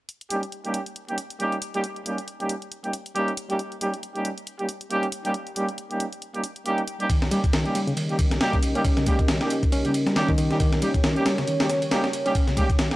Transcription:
0.09 closed hi-hat
0.21 closed hi-hat
0.30 G3 A#3 C#4 D#4 G4, closed hi-hat
0.43 closed hi-hat
0.52 closed hi-hat
0.65 G3 A#3 C#4 D#4 G4, closed hi-hat
0.74 closed hi-hat
0.86 closed hi-hat
0.96 closed hi-hat
1.09 G3 A#3 C#4 D#4 G4, closed hi-hat
1.18 closed hi-hat
1.30 closed hi-hat
1.40 G3 A#3 C#4 D#4 G4, closed hi-hat
1.52 closed hi-hat
1.62 closed hi-hat
1.74 G3 A#3 C#4 D#4 G4, closed hi-hat
1.84 closed hi-hat
1.96 closed hi-hat
2.06 G3 A#3 C#4 D#4 G4, closed hi-hat
2.18 closed hi-hat
2.28 closed hi-hat
2.40 G3 A#3 C#4 D#4 G4, closed hi-hat
2.49 closed hi-hat
2.62 closed hi-hat
2.72 closed hi-hat
2.84 G3 A#3 C#4 D#4 G4, closed hi-hat
2.93 closed hi-hat
3.06 closed hi-hat
3.15 G3 A#3 C#4 D#4 G4, closed hi-hat
3.28 closed hi-hat
3.37 closed hi-hat
3.50 G3 A#3 C#4 D#4 G4, closed hi-hat
3.59 closed hi-hat
3.72 closed hi-hat
3.81 G3 A#3 C#4 D#4 G4, closed hi-hat
3.94 closed hi-hat
4.03 closed hi-hat
4.15 G3 A#3 C#4 D#4 G4, closed hi-hat
4.25 closed hi-hat
4.38 closed hi-hat
4.47 closed hi-hat
4.59 G3 A#3 C#4 D#4 G4, closed hi-hat
4.69 closed hi-hat
4.81 closed hi-hat
4.90 G3 A#3 C#4 D#4 G4, closed hi-hat
5.03 closed hi-hat
5.12 closed hi-hat
5.25 G3 A#3 C#4 D#4 G4, closed hi-hat
5.34 closed hi-hat
5.47 closed hi-hat
5.56 G3 A#3 C#4 D#4 G4, closed hi-hat
5.69 closed hi-hat
5.78 closed hi-hat
5.91 G3 A#3 C#4 D#4 G4, closed hi-hat
6.00 closed hi-hat
6.13 closed hi-hat
6.22 closed hi-hat
6.34 G3 A#3 C#4 D#4 G4, closed hi-hat
6.44 closed hi-hat
6.56 closed hi-hat
6.66 G3 A#3 C#4 D#4 G4, closed hi-hat
6.78 closed hi-hat
6.88 closed hi-hat
7.00 G3 A#3 C#4 D#4 G4, closed hi-hat
7.09 D#3 C#4 G4 A#4 D#5, kick, closed hi-hat, ride
7.22 snare, closed hi-hat
7.31 G3 A#3 C#4 D#4 G4, closed hi-hat, ride
7.44 kick, closed hi-hat
7.53 D#3, snare, closed hi-hat, ride
7.66 G3 A#3 C#4 D#4 G4, closed hi-hat
7.75 G3, closed hi-hat, ride
7.87 C#3, closed hi-hat
7.97 D#3, closed hi-hat, ride
8.09 G3 A#3 C#4 D#4 G4, closed hi-hat
8.19 kick, closed hi-hat, ride
8.31 snare, closed hi-hat
8.41 G3 A#3 C#4 D#4 G4, snare, closed hi-hat, ride
8.53 kick, closed hi-hat
8.63 closed hi-hat, ride
8.75 G3 A#3 C#4 D#4 G4, closed hi-hat, ride
8.85 kick, closed hi-hat, ride
8.97 C#3, snare, closed hi-hat
9.06 G3 G#3 A#3 C#4 D#4 G4, kick, closed hi-hat, ride
9.19 kick, closed hi-hat
9.28 D#3, snare, closed hi-hat, ride
9.41 G3 A#3 C#4 D#4 G4, snare, closed hi-hat
9.50 closed hi-hat, ride
9.63 kick, closed hi-hat
9.72 C#4, closed hi-hat, ride
9.85 C#3 G3 A#3 C#4 D#4 G4, closed hi-hat, ride
9.94 closed hi-hat, ride
10.07 G3, snare, closed hi-hat
10.16 D#3 G3 A#3 C#4 D#4 G4, snare, closed hi-hat, ride
10.28 D#3, kick, closed hi-hat
10.38 D#3, closed hi-hat, ride
10.50 G3 A#3 C#4 D#4 G4, snare, closed hi-hat
10.60 D#3 C#5, kick, closed hi-hat, ride
10.72 snare, closed hi-hat
10.82 G3 A#3 C#4 D#4 G4, closed hi-hat, ride
10.94 kick, closed hi-hat
11.04 D#3, snare, closed hi-hat, ride
11.16 G3 A#3 C#4 D#4 G4, closed hi-hat
11.26 G3, snare, closed hi-hat, ride
11.38 C#3, snare, closed hi-hat
11.47 D#3, closed hi-hat, ride
11.60 G3 A#3 C#4 D#4 G4, snare, closed hi-hat, ride
11.70 snare, closed hi-hat
11.82 closed hi-hat, ride
11.91 G3 A#3 C#4 D#4 G4, snare, closed hi-hat, ride
12.04 snare, closed hi-hat
12.13 closed hi-hat, ride
12.26 G3 A#3 C#4 D#4 G4, closed hi-hat, ride
12.35 kick, closed hi-hat, ride
12.47 C#3, snare, closed hi-hat
12.57 G3 G#3 A#3 C#4 D#4 G4, kick, closed hi-hat, ride
12.69 kick, closed hi-hat
12.79 D#3, snare, closed hi-hat, ride
12.91 G3 A#3 C#4 D#4 G4, snare, closed hi-hat

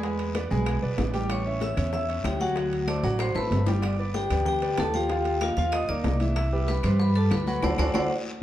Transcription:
Already playing: E2 B4 B5
0.03 G#3 G#4 G#5, high bongo, high conga, high timbale, long guiro
0.19 high bongo, high conga, high timbale
0.35 B3 B4 D5, high bongo, high conga, high timbale, short guiro, claves
0.51 B1 G#3 G#4 G#5, high conga, short guiro
0.66 high bongo, high conga, high timbale, long guiro, claves
0.82 B1 B3 B4 D5, high bongo, high conga
0.98 A1, high bongo, low bongo, high conga, high timbale, low timbale, short guiro
1.13 G3 G4 G5, high bongo, high conga, high timbale, short guiro
1.30 C#5 C#6, high bongo, high conga, high timbale, long guiro, claves
1.45 C#4 C#5 E5, high conga
1.61 E5 E6, high bongo, high conga, high timbale, short guiro
1.77 E2 C#4 C#5 E5, high conga, low conga, high timbale, short guiro, claves
1.93 E5 E6, high bongo, high conga, low conga, long guiro
2.08 C#4 C#5 E5, high conga, high timbale
2.24 D2 G4 G5, high bongo, low bongo, high conga, high timbale, short guiro, claves
2.40 F#3 F#4 F#5, high conga, short guiro
2.56 F#3 F#4 F#5, high bongo, high conga, high timbale, long guiro
2.72 high bongo, high conga, high timbale
2.87 A3 A4 C5 D5 D6, high bongo, high conga, high timbale, short guiro, claves
3.03 A1 F#3 F#4 D5 F#5 D6, high bongo, high conga, short guiro
3.19 C5 C6, high bongo, high conga, high timbale, long guiro, claves
3.35 A1 A3 C4 A4 B4 B5, low bongo, high conga
3.51 G1, high conga, high timbale, low timbale, short guiro
3.67 G3 G4 G5, low bongo, high conga, high timbale, short guiro
3.82 D5 D6, high bongo, high conga, high timbale, long guiro, claves
3.99 B3 B4 D5, high conga
4.14 G4 G5, high bongo, high conga, high timbale, short guiro
4.30 D2 B3 B4 D5, high conga, low conga, high timbale, short guiro, claves
4.46 G4 G5, high bongo, high conga, low conga, long guiro
4.62 B3 B4 D5, high conga, high timbale
4.78 D#2 A4 A5, high bongo, low bongo, high conga, high timbale, low timbale, short guiro, claves
4.94 F3 F4 G4 F5 G5, high conga, short guiro
5.09 F3 F4 F5, high bongo, high conga, high timbale, long guiro
5.25 high bongo, high conga, high timbale
5.41 A#3 F4 A#4 D#5 F5, high bongo, high conga, high timbale, short guiro, claves
5.57 D#2 F3 F4 F5, high conga, short guiro
5.72 D#5 D#6, high bongo, high conga, high timbale, long guiro, claves
5.89 D2 A#3 D#4 A#4 D5 D6, high bongo
6.04 C2, high bongo, low bongo, high conga, high timbale, low timbale, short guiro
6.20 E3 E4 E5, high bongo, high conga, high timbale, short guiro
6.36 E5 E6, high bongo, high conga, high timbale, long guiro, claves
6.53 G3 G4 B4, high conga
6.68 B4 B5, high bongo, high conga, high timbale, short guiro
6.83 G2 G3 G4 B4 C5 C6, high conga, low conga, high timbale, short guiro, claves
6.99 B4 B5, high bongo, high conga, long guiro
7.15 G3 G4 A4 B4 A5, high conga, high timbale
7.31 D2 B4 B5, high bongo, low bongo, high conga, high timbale, short guiro, claves
7.46 F#3 F#4 B4 F#5 B5, high conga, short guiro
7.62 D2 D4 F#4 A4 C5 D5 F#5, low bongo, high conga, high timbale, long guiro, claves
7.78 D2 D4 F#4 A4 C5 D5 F#5, low bongo, high conga, high timbale, long guiro, claves
7.94 D2 D4 F#4 A4 C5 D5 F#5, low bongo, high conga, high timbale, long guiro, claves

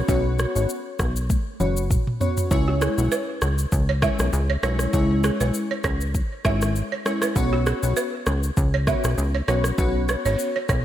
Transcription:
0.08 B1 B3 C#4 F#4 C#5, kick, shaker
0.39 cross-stick, shaker
0.55 G#1 B3 C#4 F#4 C#5, shaker
0.69 shaker
0.99 B1, kick, cross-stick, shaker
1.16 shaker
1.30 kick, high tom, shaker
1.60 F#1 B3 C#4 F#4 C#5, mid tom, shaker
1.77 shaker
1.91 kick, mid tom, shaker
2.07 mid tom
2.20 B3 C#4 F#4 C#5, floor tom, shaker
2.37 floor tom, shaker
2.51 C#2 G#3 C#4 E4 C#5, kick, shaker
2.68 F#4
2.81 G#4, cross-stick, shaker
2.98 B1 G#3 C#4 E4 C#5, shaker
3.12 B4, shaker
3.42 C#2, cross-stick, shaker
3.58 shaker
3.72 C#2, kick, shaker
3.89 C#5
4.02 G#3 C#4 E4 C#5 E5, kick, cross-stick, shaker
4.19 B1, cross-stick, shaker
4.33 C#2, shaker
4.50 C#5
4.63 B1 G#3 C#4 E4 C#5, cross-stick, shaker
4.79 cross-stick, shaker
4.93 C#2 G#3 C#4 E4 C#5, kick, shaker
5.24 G#4, cross-stick, shaker
5.40 B1 G#3 C#4 E4 B4 C#5, shaker
5.54 shaker
5.71 C#5
5.84 C#2 C#5, kick, cross-stick, shaker
6.01 shaker
6.15 kick, shaker
6.45 G#1 G#3 C#4 E4 C#5 E5, kick, cross-stick, shaker
6.61 cross-stick, shaker
6.76 shaker
6.92 C#5
7.05 G#3 C#4 E4 C#5, cross-stick, shaker
7.22 B4, cross-stick, shaker
7.36 B1 B3 C#4 F#4 C#5, kick, shaker
7.53 F#4
7.66 G#4, cross-stick, shaker
7.83 B1 B3 C#4 F#4 C#5, shaker
7.97 B4, shaker
8.26 C#2, cross-stick, shaker
8.43 shaker
8.57 C#2, kick, shaker
8.74 C#5
8.87 B3 C#4 F#4 C#5 E5, kick, cross-stick, shaker
9.04 B1, cross-stick, shaker
9.18 C#2, shaker
9.35 C#5
9.48 B1 B3 C#4 F#4 C#5, cross-stick, shaker
9.64 cross-stick, shaker
9.78 B1 B3 C#4 F#4 C#5, kick, shaker
10.09 B4, cross-stick, shaker
10.25 G#1 B3 C#4 F#4 C#5, shaker
10.39 shaker
10.56 C#5
10.69 B1 C#5, kick, cross-stick, shaker

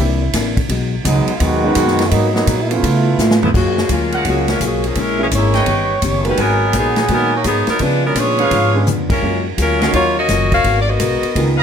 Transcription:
Already playing: E4
0.00 C2 C3 E3 A#3 D4
0.33 A1 C3 E3 A#3 D4, kick, snare, hi-hat pedal, ride
0.57 kick, ride
0.69 B1 B2 F#3 G#3 D#4, kick, ride
1.04 C#2 B2 F#3 G#3 B3 D#4, kick, hi-hat pedal, ride
1.27 muted upright bass stroke, ride
1.36 B2 G#3 F4
1.40 D#2 D#3 F#3 G#3 B3 D#4 F#4, kick, ride
1.63 F#3 G#3 B3 C#4 D#4
1.75 F#2 B2 F#3 G#3 D#4, kick, hi-hat pedal, ride
1.87 snare
1.99 snare, ride
2.08 G#2 F#3 G#3 A#3 B3 D#4, kick, ride
2.13 F#4 A#4
2.33 F#3 A#3 B3 D#4, snare
2.47 A#2 G#3 B3 F#4 A#4, kick, hi-hat pedal, ride
2.62 E4
2.68 F3 A3 B3 C#4 E4 F4, ride
2.83 C#3 A3 B3 F4, kick, ride
3.18 A2 C#3 A3 B3 F4, snare, hi-hat pedal
3.31 snare
3.43 F3 B3 E4 A4, floor tom
3.54 F#2 C#3 F#3 G#3 A#3 F4 F#4 G#4, kick, crash
3.78 snare
3.89 D2 F#3 G#3 A#3 C#4 F4 G#4, kick, hi-hat pedal, ride
4.12 G#4 A#4 F5 F#5, ride
4.25 C#2 C#3 F#3 G#3 A#3 C#4 F4 G#4, kick, ride
4.29 G#3 A#3 F#4
4.48 G#3 C#4, snare, ride
4.52 F4 A#4
4.60 B1 F#3 A#3 F4 G#4, kick, hi-hat pedal, ride
4.66 C#3 G#3 A#3 F#4
4.84 F3 G#4, ride
4.88 A#3 C#4
4.95 A#1 A#2 G#3 C#4 E4, kick, ride
5.00 G#3 C#4 E4 A#4
5.18 G#3 A#3 C#4 E4
5.23 E3 A#3 C#4 G#4
5.31 G#1 A#2 G#3 C#4 E4, kick, hi-hat pedal, ride
5.36 A#3 E4 G#4 C#5
5.53 B4 C#5 D#5 G5, snare, ride
5.66 G1 D#3 B3 C#4 G4, kick, ride
6.02 F#1 D#3 B3 C#4 G4, kick, hi-hat pedal, ride
6.24 D#3 G#3 A#3 B3 F#4, ride
6.29 G3 C#4 F#4 B4
6.37 G#1 G#3 B3 F#4 A#4 F#5 G#5, kick, ride
6.42 F#3 B3 D#4 A#4
6.73 A#1 G#3 B3 F#4 A#4, kick, hi-hat pedal, ride
6.79 F#3 B3 D#4 G#4
6.96 snare, ride
7.08 A#2 D#3 G#3 A#3 B3 F#4 A#4, kick, ride
7.13 F#3 B3 D#4 A#4
7.35 A#3 D#4 F#4 C#5
7.44 G#2 F#3 G#3 B3 D#4 F#4 G#4 A#4, kick, hi-hat pedal, ride
7.67 F#3 B3 D#4 A#4, muted upright bass stroke, snare, ride
7.79 C#3 F3 G#3 B3 C#4 D4 F4 B4, kick, ride
8.06 F#3 B3 D4 A#4
8.15 A#2 C#3 F3 B3 D4 F4 G#4 B4 C#5, kick, hi-hat pedal, ride
8.38 D3 G#3 B3 C#4 D4 F4 B4 C#5 F5, ride
8.51 G#2 C#3 F3 B3 D4, kick, ride
8.74 D3 G#3 B3 C#4 G#4
8.86 F2 C#3 F3 B3 D4, hi-hat pedal, mid tom
9.10 G#3 C#4 F4 A#4, kick, ride
9.22 F#2 F#3 G#3 A#3 C#4 F4 G#4
9.57 D2 F#3 G#3 A#3 C#4 F4 G#4 A#4, kick, hi-hat pedal, ride
9.61 F4
9.79 D#3 F#3 A#3 C#4 F4 F#4 C#5 D#5 F5, snare, ride
9.93 D#2 D#3 F#3 A#3 C#4 F4 F#4 C#5, kick, ride
10.19 C#4 F#4 A#4 D#5
10.28 F#1 D#3 F#3 C#4 F4, kick, snare, hi-hat pedal, ride
10.52 C#4 F#4 A#4 F5, kick, ride
10.64 G#1 G#3 B3 F#4 A#4, kick, ride
10.81 D5
10.90 B3 F#4 A#4 D#5
11.00 B1 G#3 B3 F#4 A#4, kick, hi-hat pedal, ride
11.22 muted upright bass stroke, ride
11.35 C#2 C#3 D#3 G#3 A#3 B3 F4 A#4, kick, ride
11.57 B4 D#5 F5 A#5

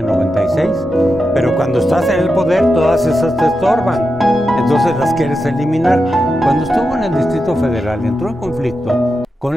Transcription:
Already playing: F#2 E3 B4 C#5 D#5 E5
0.08 F#2 E5
0.37 D#5
0.52 E3
0.64 C#5
0.92 F#2 E4 B4
1.20 D#5
1.35 E3
1.47 C#5
1.75 F#2 B4
2.02 C#5
2.17 E3
2.29 D#5
2.56 E2 G#4 E5
2.84 D#5
3.00 B2
3.10 E5
3.39 B3 G#5
3.66 F#5
3.80 B2
3.93 E5
4.20 G#3 B4 G#5
4.48 B5
4.61 B2
4.75 G#5
5.02 E3 G#5
5.43 B2
5.84 F#2 B4 F#5
6.13 A5
6.27 E3
6.42 G#5
6.69 E4 F#5
7.12 E3 G#4 E5
7.54 E2
7.98 B2
8.45 B3
8.89 B2 D#5

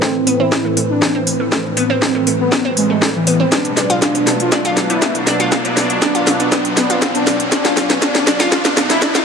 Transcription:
Already playing: A2 E3 C4 B4, riser
0.02 A3 C4, kick, snare
0.27 B3, open hi-hat
0.40 C4 E4
0.52 kick, snare
0.65 A3
0.77 A3, open hi-hat
0.90 D4
1.02 B3, kick, snare
1.15 C4
1.27 open hi-hat
1.40 A3
1.52 A3, kick, snare
1.77 B3, open hi-hat
1.90 C4
2.02 C4, kick, snare
2.15 A3
2.27 A3, open hi-hat
2.40 B3
2.52 B3, kick, snare
2.65 C4
2.77 G#3, open hi-hat
2.90 A3
3.02 A3, kick, snare
3.15 E3
3.27 B3, open hi-hat
3.40 C4
3.52 B2 F#3 B3 D4, kick, snare, closed hi-hat
3.65 closed hi-hat
3.77 D4, snare, open hi-hat
3.90 F4, closed hi-hat
4.02 D4 F4, kick, snare, closed hi-hat
4.15 B3, closed hi-hat
4.27 B3, snare, open hi-hat
4.40 F4, closed hi-hat
4.52 D4, kick, snare, closed hi-hat
4.65 F4, closed hi-hat
4.77 F4, snare, open hi-hat
4.90 B3 E4, closed hi-hat
5.02 B3, kick, snare, closed hi-hat
5.15 closed hi-hat
5.27 D4, snare, open hi-hat
5.40 F4, closed hi-hat
5.52 F4, kick, snare, closed hi-hat
5.65 B3, closed hi-hat
5.77 B3, snare, open hi-hat
5.90 closed hi-hat
6.02 D4, kick, snare, closed hi-hat
6.15 F4, closed hi-hat
6.27 F4, snare, open hi-hat
6.40 B3 D4, closed hi-hat
6.52 B3, kick, snare, closed hi-hat
6.65 closed hi-hat
6.77 B3 D4, snare, open hi-hat
6.90 F4, closed hi-hat
7.02 F4, kick, snare, closed hi-hat
7.15 B3 D4, closed hi-hat
7.27 B3, snare, open hi-hat
7.40 closed hi-hat
7.52 D4, kick, snare, closed hi-hat
7.65 F4, snare, closed hi-hat
7.77 F4, snare, open hi-hat
7.90 B3, snare, closed hi-hat
8.02 B3 D4, kick, snare, closed hi-hat
8.15 snare, closed hi-hat
8.27 D4, snare, open hi-hat
8.40 F4, snare, closed hi-hat
8.52 F4, kick, snare, closed hi-hat
8.65 B3, snare, closed hi-hat
8.77 B3, snare, open hi-hat
8.90 E4, snare, closed hi-hat
9.02 D4, kick, snare, closed hi-hat
9.15 F4, snare, closed hi-hat

